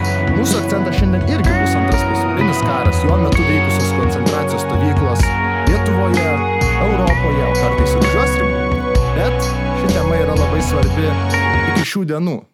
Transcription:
0.00 0.94 F#2 loud
0.00 1.44 F#2 medium
0.00 1.45 C#3 medium
0.00 1.42 E3 medium
0.00 0.27 B3 medium
0.00 1.44 B3 medium
0.00 1.22 C#4 medium
0.00 1.46 C#4 medium
0.00 1.48 F#4 medium
0.00 1.52 B4 medium
0.00 3.30 C#5 medium
0.00 3.30 F#5 medium
0.04 0.51 E3 medium
0.04 tambourine medium
0.28 0.74 B3 medium
0.28 floor tom medium
0.51 0.98 E3 medium
0.51 snare medium
0.51 tambourine medium
0.75 1.68 B3 medium
0.98 1.43 F#2 medium
0.98 1.91 E3 medium
0.98 kick medium
1.21 1.46 C#4 medium
1.21 floor tom medium
1.44 2.82 F#2 medium
1.44 3.42 F#2 medium
1.44 2.36 E3 medium
1.44 2.38 B3 medium
1.44 3.09 C#4 medium
1.44 2.40 C#4 medium
1.44 2.83 F#4 medium
1.44 3.31 D#6 medium
1.44 kick medium
1.44 floor tom medium
1.44 tambourine medium
1.48 2.41 F#4 medium
1.69 2.14 B3 medium
1.92 2.38 E3 medium
1.92 2.41 A#4 medium
1.92 kick medium
1.92 tambourine medium
2.16 2.61 B3 soft
2.37 3.32 E3 medium
2.37 2.85 E3 medium
2.37 3.33 B3 medium
2.37 3.35 C#4 medium
2.37 3.37 B4 medium
2.37 high tom medium
2.42 3.37 F#4 medium
2.62 3.42 B3 medium
2.62 mid tom medium
2.85 3.31 E2 medium
2.85 3.42 E3 medium
2.85 mid tom medium
3.09 3.56 C#4 medium
3.09 floor tom medium
3.31 5.19 F#2 medium
3.31 4.69 F#2 loud
3.31 5.20 C#3 medium
3.31 5.20 F#3 medium
3.31 5.19 F#3 medium
3.31 7.04 A#4 medium
3.31 8.91 F#5 medium
3.31 7.04 G#5 medium
3.31 10.79 C#6 medium
3.31 kick loud
3.31 floor tom loud
3.31 crash loud
3.31 tambourine medium
3.35 5.19 A#3 medium
3.35 5.22 C#4 medium
3.35 5.22 G#4 medium
3.35 4.71 C#5 medium
3.56 4.26 C#4 medium
3.79 4.48 A#4 medium
3.79 tambourine medium
4.03 4.73 F#4 medium
4.03 floor tom medium
4.26 4.96 C#4 medium
4.26 snare medium
4.26 tambourine medium
4.50 5.66 A#4 medium
4.73 5.64 F#2 medium
4.73 5.90 F#4 medium
4.97 5.43 C#4 medium
4.97 floor tom medium
5.19 6.62 F#3 medium
5.19 7.07 F#3 medium
5.19 6.61 A#3 medium
5.19 6.60 C#4 medium
5.19 6.12 A#4 medium
5.19 kick loud
5.19 floor tom medium
5.19 tambourine medium
5.23 6.58 G#4 medium
5.44 6.13 C#4 medium
5.67 6.57 F#2 medium
5.67 6.36 A#4 medium
5.67 kick medium
5.67 tambourine medium
5.91 6.60 F#4 medium
6.14 6.84 C#4 medium
6.14 7.05 G#4 medium
6.14 snare medium
6.14 tambourine medium
6.37 7.17 A#4 medium
6.59 7.06 A#1 medium
6.59 7.09 A#3 medium
6.59 7.08 C#4 soft
6.59 7.55 F#4 medium
6.59 7.07 G#4 soft
6.59 floor tom medium
6.59 tambourine medium
6.64 7.06 F#3 soft
6.84 7.31 C#4 medium
7.05 7.75 B1 loud
7.05 8.94 B2 medium
7.05 8.95 B2 medium
7.05 8.94 F#3 medium
7.05 8.95 B3 medium
7.05 10.80 B4 medium
7.05 10.80 C#5 medium
7.05 kick loud
7.05 floor tom loud
7.05 tambourine medium
7.10 8.97 C#4 medium
7.10 8.98 F#4 medium
7.10 8.06 B4 medium
7.31 8.00 B3 medium
7.55 8.25 F#4 medium
7.55 tambourine medium
7.78 8.91 C#2 medium
7.78 8.48 C#4 medium
7.78 floor tom medium
8.02 8.71 B3 medium
8.02 10.33 C#5 loud
8.02 snare medium
8.02 tambourine loud
8.25 9.41 F#4 medium
8.49 9.65 C#4 medium
8.72 9.18 B3 medium
8.72 floor tom medium
8.95 9.85 B1 loud
8.95 10.82 B2 medium
8.95 10.84 F#3 medium
8.95 10.36 B3 medium
8.95 10.37 C#4 medium
8.95 10.35 F#4 medium
8.95 11.85 G#5 medium
8.95 kick loud
8.95 floor tom medium
8.95 tambourine medium
9.19 9.89 B3 medium
9.42 10.12 F#4 medium
9.42 tambourine medium
9.65 10.36 C#4 medium
9.89 10.34 E1 medium
9.89 10.58 B3 medium
9.89 snare loud
9.89 tambourine medium
10.13 11.29 F#4 medium
10.35 10.80 E1 medium
10.35 11.06 C#4 medium
10.35 10.84 C#4 medium
10.35 10.83 F#4 medium
10.35 floor tom medium
10.35 tambourine medium
10.39 10.85 B3 soft
10.59 10.92 B3 medium
10.59 floor tom medium
10.81 11.85 F#2 medium
10.81 11.85 F#2 loud
10.81 11.85 C#3 medium
10.81 11.85 F#3 medium
10.81 11.85 G#3 loud
10.81 11.85 A#4 medium
10.81 11.85 F#5 medium
10.81 11.85 C#6 loud
10.81 kick loud
10.81 floor tom loud
10.81 tambourine medium
10.86 11.85 A#3 medium
10.86 11.85 C#4 medium
10.86 11.85 F#4 loud
11.06 11.76 C#4 medium
11.29 11.85 A#4 medium
11.29 tambourine medium
11.34 11.85 A#4 medium
11.52 11.85 F#4 medium
11.52 floor tom medium
11.76 11.85 C#4 medium
11.76 snare loud
11.76 tambourine loud

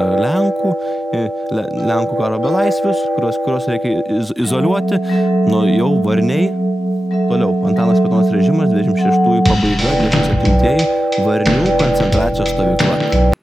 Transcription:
0.00 1.74 E4 medium
0.00 1.75 B4 medium
0.00 1.76 D5 medium
0.00 1.77 G5 medium
1.77 2.42 E4 medium
1.77 2.42 B4 medium
1.77 2.43 D5 medium
1.77 2.43 G5 medium
2.43 4.09 E4 medium
2.43 4.10 B4 medium
2.43 4.11 D5 medium
2.49 4.12 G5 medium
4.44 5.08 F#3 medium
4.44 5.09 C4 medium
4.44 5.09 A4 medium
4.44 5.10 E5 medium
5.09 7.08 F#3 medium
5.09 7.09 C4 medium
5.09 7.10 A4 medium
5.15 7.11 E5 medium
7.11 7.75 F#3 medium
7.11 7.75 C4 medium
7.11 7.76 A4 medium
7.11 7.76 E5 medium
7.76 8.94 F#3 medium
7.76 8.95 C4 medium
7.80 8.96 A4 medium
7.80 8.97 E5 medium
8.98 9.43 F#3 medium
8.98 9.44 C4 medium
8.98 9.44 A4 medium
8.98 9.45 F#5 medium
9.45 10.43 E1 loud
9.45 kick loud
9.45 closed hi-hat medium
9.45 crash medium
9.65 closed hi-hat soft
9.78 10.41 E4 medium
9.78 10.42 B4 medium
9.78 10.43 D5 medium
9.78 10.43 G5 medium
9.78 open hi-hat medium
10.00 snare soft
10.12 snare loud
10.12 closed hi-hat medium
10.32 kick loud
10.43 10.63 B1 medium
10.43 11.60 E4 medium
10.43 11.61 B4 medium
10.43 kick medium
10.43 closed hi-hat medium
10.47 11.62 D5 medium
10.47 11.63 G5 loud
10.79 closed hi-hat medium
11.12 closed hi-hat medium
11.46 12.77 E1 medium
11.46 snare loud
11.46 closed hi-hat medium
11.63 12.41 E4 medium
11.63 12.42 B4 medium
11.63 12.43 D5 medium
11.63 closed hi-hat soft
11.69 12.44 G5 loud
11.79 snare soft
11.79 closed hi-hat medium
12.00 snare medium
12.12 kick loud
12.12 closed hi-hat medium
12.44 13.08 E4 medium
12.44 13.09 B4 medium
12.44 13.09 D5 medium
12.44 13.10 G5 medium
12.44 closed hi-hat medium
12.79 snare loud
12.79 closed hi-hat medium
13.00 snare medium
13.09 13.30 B1 medium
13.09 13.34 E4 medium
13.09 13.34 B4 medium
13.09 closed hi-hat medium
13.14 13.34 D5 medium
13.14 13.34 G5 loud

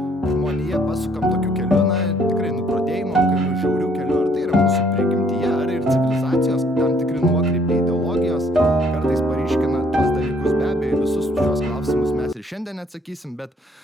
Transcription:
0.00 0.21 F#2 soft
0.00 0.22 C#3 soft
0.00 0.23 C#4 soft
0.00 0.69 F#5 medium
0.23 1.67 D2 soft
0.72 1.69 A2 soft
0.72 1.19 D5 soft
1.22 1.70 F#3 soft
1.22 1.68 F#5 soft
1.71 3.12 G2 soft
1.71 3.20 D5 medium
2.19 2.67 A#3 soft
2.19 2.67 G4 soft
2.19 2.67 A4 soft
2.68 3.06 A#3 soft
2.68 3.07 G4 soft
2.68 3.07 A4 soft
3.15 4.49 F#2 soft
3.15 4.49 F#5 medium
3.63 4.07 D4 soft
3.63 4.07 F#4 soft
3.63 4.08 A4 soft
4.09 4.45 D4 soft
4.09 4.45 F#4 soft
4.09 4.45 A4 soft
4.53 5.84 G2 soft
4.53 5.83 F5 medium
4.98 5.41 B3 soft
4.98 5.42 F4 soft
4.98 5.42 G4 soft
5.43 5.79 B3 soft
5.43 5.79 F4 soft
5.43 5.79 G4 soft
5.86 7.19 C3 medium
5.86 6.84 E5 medium
6.32 6.75 C4 soft
6.32 6.75 E4 soft
6.32 6.75 A#4 soft
6.76 7.13 C4 soft
6.76 7.13 E4 soft
6.76 7.14 A#4 soft
7.23 8.55 F2 medium
7.68 8.13 C4 soft
7.68 8.12 F4 soft
7.68 8.13 A4 medium
8.14 8.50 C4 soft
8.14 8.50 F4 soft
8.14 8.51 A4 soft
8.56 9.94 D#2 medium
8.56 10.00 D#5 medium
9.04 9.48 C4 soft
9.04 9.49 D#4 soft
9.04 9.49 G4 soft
9.50 9.88 C4 soft
9.50 9.88 D#4 soft
9.50 9.88 G4 soft
9.94 11.37 D2 medium
9.94 11.35 G5 medium
10.45 10.90 A3 soft
10.45 10.91 D4 soft
10.45 10.91 G4 soft
10.92 11.30 A3 soft
10.92 11.31 D4 soft
10.92 11.31 G4 soft
11.37 12.33 D2 soft
11.37 12.33 D5 medium
11.88 12.33 A3 soft
11.88 12.33 D4 soft
11.88 12.33 F#4 soft

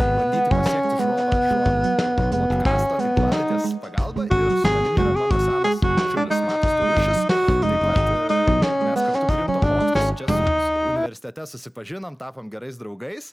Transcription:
0.00 0.16 G#1 loud
0.00 0.52 B3 loud
0.00 kick loud
0.00 closed hi-hat loud
0.18 muted clean electric guitar stroke soft
0.18 closed hi-hat soft
0.33 0.44 G#3 medium
0.33 closed hi-hat medium
0.51 0.64 F#1 medium
0.51 0.60 F#3 medium
0.51 1.01 C#4 medium
0.51 kick loud
0.51 closed hi-hat medium
0.66 muted clean electric guitar stroke soft
0.66 snare loud
0.84 0.93 G#3 medium
0.84 closed hi-hat soft
0.99 1.10 G#3 medium
0.99 2.32 B3 loud
0.99 closed hi-hat medium
1.17 snare soft
1.17 closed hi-hat medium
1.32 kick medium
1.32 closed hi-hat medium
1.51 1.60 G#3 medium
1.51 muted fingered electric bass stroke medium
1.65 1.82 G#1 medium
1.65 muted clean electric guitar stroke soft
1.65 kick medium
1.65 closed hi-hat medium
1.84 1.93 F#3 medium
1.84 closed hi-hat medium
1.99 snare loud
2.18 2.30 B1 medium
2.18 kick medium
2.18 closed hi-hat soft
2.31 2.48 F1 medium
2.31 2.43 G#3 medium
2.31 2.63 B3 medium
2.31 closed hi-hat medium
2.50 2.63 F#1 loud
2.50 closed hi-hat soft
2.65 2.82 G#1 loud
2.65 3.01 C#4 loud
2.65 kick loud
2.65 closed hi-hat loud
2.84 muted clean electric guitar stroke soft
2.84 closed hi-hat soft
2.98 3.09 G#3 medium
2.98 3.34 B3 medium
2.98 closed hi-hat medium
3.16 3.30 B1 medium
3.16 3.25 F#3 medium
3.16 kick loud
3.16 closed hi-hat soft
3.31 3.65 D#4 medium
3.31 muted clean electric guitar stroke soft
3.31 snare loud
3.49 3.58 G#3 medium
3.49 closed hi-hat soft
3.64 3.75 G#3 medium
3.64 closed hi-hat medium
3.83 closed hi-hat medium
3.98 kick medium
3.98 closed hi-hat loud
4.16 4.25 G#3 medium
4.16 muted fingered electric bass stroke soft
4.16 closed hi-hat soft
4.31 4.48 G#1 loud
4.31 4.62 F#4 loud
4.31 muted clean electric guitar stroke medium
4.31 kick medium
4.31 closed hi-hat medium
4.50 4.58 F#3 medium
4.50 closed hi-hat medium
4.64 4.80 G#1 medium
4.64 4.95 G#4 loud
4.64 snare loud
4.84 snare soft
4.84 closed hi-hat soft
4.97 5.14 F#1 medium
4.97 5.09 G#3 medium
4.97 5.17 F#4 loud
4.97 kick loud
4.97 closed hi-hat medium
5.16 5.32 G#4 loud
5.16 closed hi-hat soft
5.31 5.47 G#1 loud
5.31 5.64 F#4 loud
5.31 kick loud
5.31 closed hi-hat loud
5.49 muted clean electric guitar stroke soft
5.49 closed hi-hat soft
5.64 5.75 G#3 medium
5.64 5.73 G#4 loud
5.64 closed hi-hat medium
5.82 5.95 F#1 medium
5.82 5.91 F#3 medium
5.82 6.14 F#4 medium
5.82 kick loud
5.82 closed hi-hat soft
5.97 snare loud
6.16 6.25 G#3 medium
6.16 6.23 D4 medium
6.30 6.42 G#3 medium
6.30 7.26 D#4 loud
6.30 closed hi-hat medium
6.48 snare soft
6.48 closed hi-hat soft
6.63 kick loud
6.63 closed hi-hat loud
6.81 6.91 G#3 medium
6.81 muted fingered electric bass stroke soft
6.81 closed hi-hat soft
6.96 7.13 G#1 medium
6.96 muted clean electric guitar stroke medium
6.96 kick medium
6.96 closed hi-hat medium
7.14 7.24 F#3 medium
7.14 closed hi-hat medium
7.29 7.65 F#4 loud
7.29 snare loud
7.48 7.61 B1 loud
7.48 kick medium
7.48 snare soft
7.62 7.79 F1 medium
7.62 7.74 G#3 medium
7.62 8.29 D#4 loud
7.62 closed hi-hat medium
7.81 7.94 F#1 medium
7.81 closed hi-hat soft
7.96 8.12 G#1 loud
7.96 kick loud
7.96 closed hi-hat loud
8.15 muted clean electric guitar stroke soft
8.15 closed hi-hat soft
8.29 8.41 G#3 medium
8.29 8.65 D#4 medium
8.29 closed hi-hat medium
8.47 8.60 B1 loud
8.47 8.57 F#3 medium
8.47 kick medium
8.47 closed hi-hat medium
8.62 8.95 C#4 loud
8.62 snare loud
8.80 8.90 G#3 medium
8.80 closed hi-hat soft
8.96 9.07 G#3 medium
8.96 9.16 B3 medium
8.96 open hi-hat medium
9.14 9.31 C#4 medium
9.14 snare soft
9.14 closed hi-hat medium
9.29 9.48 D#4 medium
9.29 kick medium
9.29 closed hi-hat medium
9.48 9.57 F#3 medium
9.48 9.65 C#4 medium
9.48 muted fingered electric bass stroke soft
9.48 closed hi-hat soft
9.62 9.78 G#1 medium
9.62 9.94 D4 medium
9.62 muted clean electric guitar stroke soft
9.62 kick medium
9.62 closed hi-hat medium
9.80 9.89 G#3 medium
9.80 closed hi-hat medium
9.95 10.11 G#1 medium
9.95 10.10 C#4 medium
9.95 snare medium
10.28 10.45 F1 loud
10.28 10.40 G#3 medium
10.28 10.98 D#4 loud
10.28 mid tom medium
10.47 floor tom medium
10.96 11.07 E4 medium

